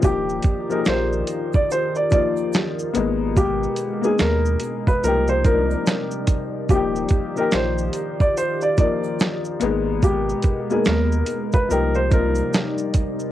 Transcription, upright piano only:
X:1
M:4/4
L:1/16
Q:"Swing 16ths" 1/4=72
K:Eb
V:1 name="Upright piano"
[F,B,EG]3 [F,B,EAB]6 z [F,B,EF]4 [A,B,_CE]2- | [A,B,_CE]2 z [B,CEA]4- [B,CEA] [F,B,EG]2 [F,B,DEB]4- [F,B,DEB] z | [F,B,EG]3 [F,B,EG]6 z [F,B,EB]4 [A,B,_CE]2- | [A,B,_CE]2 z [B,CEB]4- [B,CEB] [F,B,EG]2 [F,B,EF]4- [F,B,EF] z |]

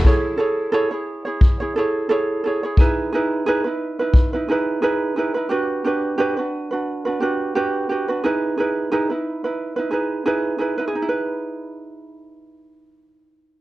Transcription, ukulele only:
X:1
M:4/4
L:1/16
Q:"Swing 16ths" 1/4=88
K:E
V:1 name="Ukulele"
[EGAc]2 [EGAc]2 [EGAc] [EGc]2 [EGc]2 [EGc] [EGAc]2 [EGAc]2 [EGAc] [EGc] | [DEGB]2 [DEGB]2 [DEGB] [DEB]2 [DEB]2 [DEB] [DEGB]2 [DEGB]2 [DEGB] [DEB] | [=DF=GB]2 [DFGB]2 [DFGB] [DFB]2 [DFB]2 [DFB] [DFGB]2 [DFGB]2 [DFGB] [DFB] | [DEGB]2 [DEGB]2 [DEGB] [DEB]2 [DEB]2 [DEB] [DEGB]2 [DEGB]2 [DEGB] [DEB] |
[DEGB]16 |]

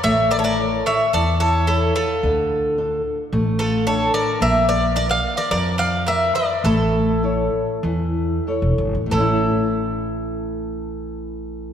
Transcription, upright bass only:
X:1
M:4/4
L:1/16
Q:1/4=108
K:none
V:1 name="Upright bass" clef=bass
A,,,8 E,,8 | D,,8 A,,,8 | _B,,,8 F,,8 | A,,,8 E,,4- E,, E,,, G,,, A,,, |
A,,,16 |]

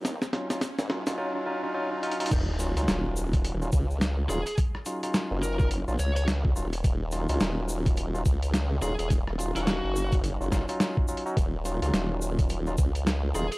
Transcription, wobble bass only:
X:1
M:4/4
L:1/16
Q:"Swing 16ths" 1/4=106
K:Ebm
V:1 name="Wobble bass" clef=bass
E,, z4 A,,,2 E,,, z8 | E,,,3 D,, E,,,6 D,,4 E,,, z | z4 z G,,,4 B,,, D,,4 E,,,2 | E,,,3 D,, E,,,6 D,,4 E,,, E,,,- |
E,,, E,,,2 E,,,2 G,,,4 G,,, G,,, z4 z | E,,,3 D,, E,,,6 D,,4 E,,, z |]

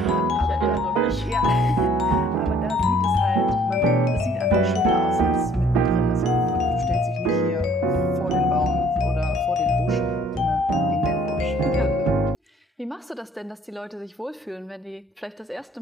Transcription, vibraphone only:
X:1
M:3/4
L:1/8
Q:"Swing" 1/4=175
K:Elyd
V:1 name="Vibraphone"
b g3 a z | z b g3 a | z3 a b g | =g3 =d c ^d |
e =d e f =g2- | =g z4 z | [K:G#dor] f f e e d d | B2 c3 z |
f2 e2 d d | e e d3 z | =g2 e2 d d | ^B B c3 z |]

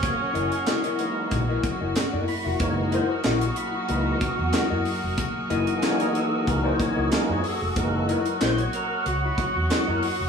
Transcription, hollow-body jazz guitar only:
X:1
M:4/4
L:1/16
Q:1/4=93
K:F#mix
V:1 name="Hollow-body jazz guitar"
z2 [EAd] z [EAd] [EAd] z3 [EAd] z [EAd] z [EAd] z [EAe] | z2 [EAd] z [EAd] z6 z [EAd] [EAd] z2 | z2 [EAd] z [EAd] [EAd] z3 [EAd] z [EAd] z4 | z2 [EAd] z [EAd] z6 z [EAd] [EAd] z2 |]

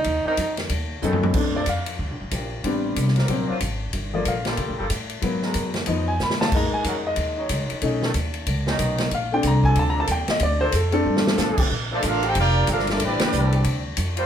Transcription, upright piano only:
X:1
M:4/4
L:1/16
Q:"Swing" 1/4=185
K:Bb
V:1 name="Upright piano"
z12 [^F,=B,^C^DA]4 | z2 d2 f4 z8 | z16 | z2 d2 f4 z8 |
z8 z2 _a2 _c'2 =a2 | b2 _a2 _g2 e6 z4 | z16 | f2 g2 b2 _a2 (3=a2 b2 a2 g2 e2 |
d2 c2 A2 A8- A z | z16 | z16 |]
V:2 name="Upright piano"
z16 | [A,CD]2 z12 z2 | [G,=B,CD]6 z2 [^F,^A,C]2 z6 | z2 [F,A,B,]2 z12 |
[_G,B,_C]6 z2 [F,CE]2 z6 | [_A,B,E]16 | [A,^C^D]2 z12 z2 | z2 [A,CD]12- [A,CD]2- |
[A,CD]2 z4 [A,CD]8- [A,CD]2 | z16 | z16 |]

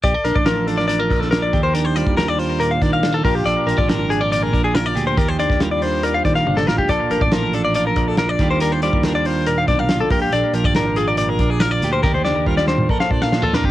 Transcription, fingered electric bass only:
X:1
M:4/4
L:1/16
Q:1/4=140
K:Bb
V:1 name="Fingered electric bass" clef=bass
B,,, z B,,, A,,,6- A,,, B,,,4 E,,2- | E,,3 E,,6- E,, E,4 B,,,2 | B,,, z B,,, _A,,,6- A,,, B,,,4 D,,2 | E,,3 E,,6- E,, E,2 G,,,2 A,,,2 |
B,,, z B,,, A,,,6- A,,, B,,,4 E,,2- | E,,3 E,,6- E,, _C,,4 B,,,2 | B,,, z B,,, _A,,,6- A,,, B,,,4 D,,2 | E,,3 E,,4- E,, B,,,2 B,,4 F,,2 |]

